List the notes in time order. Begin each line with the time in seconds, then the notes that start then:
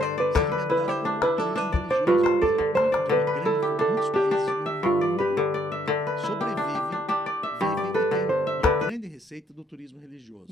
Already playing: G2 D3 D4 D5
0.01 C5 D5
0.18 B4 D5
0.35 D3 A4, calabash thump, calabash click
0.52 B4
0.70 E4 B4
0.88 G4 C5, calabash click
1.05 D4
1.22 E4 B4, calabash click
1.38 D4 A4, calabash click
1.56 D4 B4
1.72 D5, calabash thump
1.90 C5 D5
2.07 G2 F4 B4
2.23 C5, calabash click
2.41 A4 D5, calabash thump
2.58 D3, calabash thump
2.75 C5, calabash click
2.92 D5, calabash click
3.09 D3 B4
3.27 B4
3.45 E4 A4
3.62 G4
3.79 D4 A4
3.97 G4
4.14 D4 G4
4.31 D4 G4
4.48 D5
4.66 E5
4.83 G2 F4
5.01 D5
5.19 G4 B4
5.37 D3
5.54 D5
5.72 E5
5.88 D3
6.07 B4
6.24 E4
6.41 G4
6.57 D4
6.75 G4
6.92 D4
7.08 D4 G4
7.26 D5
7.43 E5
7.61 G2 G4
7.77 D5
7.94 A4 B4
8.11 D3
8.29 C5
8.47 E5
8.63 D3 B4, calabash thump, calabash click
8.81 B4